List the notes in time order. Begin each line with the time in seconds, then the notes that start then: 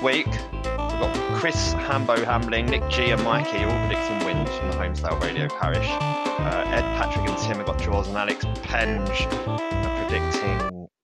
Already playing: E4
0.01 snare
0.13 snare, clap, closed hi-hat
0.26 A2 E4 G4 C5, kick
0.39 snare, closed hi-hat
0.52 G#1 E4 G4 C5
0.64 A1 C4, closed hi-hat
0.78 D4
0.89 E4, closed hi-hat
1.03 A1, kick, snare, closed hi-hat
1.15 A2 E4 G4 C5, snare, clap, closed hi-hat
1.29 A2
1.41 E4, closed hi-hat
1.54 G2, kick, closed hi-hat
1.66 E2, kick, closed hi-hat
1.80 snare
1.92 A2, open hi-hat
2.05 snare
2.17 snare, clap, closed hi-hat
2.30 A2 E4 G4 C5, kick
2.42 closed hi-hat
2.56 C#2 E4 G4 C5
2.68 D2 A3, kick, closed hi-hat
2.81 C4
2.92 C4, closed hi-hat
3.07 C3, kick, snare, closed hi-hat
3.18 D3 C4 F#4 B4, snare, clap, closed hi-hat
3.31 D3 D4
3.42 E4, closed hi-hat
3.58 F#2, kick, closed hi-hat
3.70 A2, kick, closed hi-hat
3.83 kick, snare
3.93 E4, open hi-hat
4.09 snare
4.21 snare, clap, closed hi-hat
4.34 D3 C4 F#4 B4, kick
4.45 C4, snare, closed hi-hat
4.60 C#2 C4 F#4 B4
4.72 D2, closed hi-hat
4.97 closed hi-hat
5.10 D2 A3 C4 F#4 C5, kick, snare, closed hi-hat
5.22 D3 C4 F#4 B4, snare, clap, closed hi-hat
5.37 D3
5.48 A3 C4 F#4 C5, closed hi-hat
5.63 C3, kick, closed hi-hat
5.74 A2 C4, kick, closed hi-hat
5.87 A3 C4 D4 F#4 C5, snare
6.00 D3 D4, open hi-hat
6.14 snare
6.25 A3 C4 F#4 C5, snare, clap, closed hi-hat
6.39 D3 C4 D#4 F#4 B4, kick
6.52 E4, closed hi-hat
6.64 G#1 C4 F#4 B4, snare
6.77 A1, kick, closed hi-hat
7.02 D4, closed hi-hat
7.16 G2, kick, snare, closed hi-hat
7.27 A2 E4 G4 C5, snare, clap, closed hi-hat
7.42 A2
7.54 C4, closed hi-hat
7.67 D2, kick, closed hi-hat
7.79 E2, kick, closed hi-hat
7.93 kick, snare
8.05 open hi-hat
8.18 snare
8.29 snare, clap, closed hi-hat
8.43 A2 E4 G4 C5, kick
8.55 snare, closed hi-hat
8.69 G#1 E4 G4 C5
8.80 A1 A3, closed hi-hat
8.98 C4
9.06 C4, closed hi-hat
9.20 A1, kick, snare, closed hi-hat
9.31 A2 E4 G4 C5, snare, clap, closed hi-hat
9.46 A2 D4
9.58 E4, closed hi-hat
9.71 G2, kick, closed hi-hat
9.83 kick, closed hi-hat
9.97 snare
10.09 E2 G4, open hi-hat
10.22 snare
10.34 snare, clap, closed hi-hat
10.47 A2 E4 G4 C5, kick
10.60 D5, closed hi-hat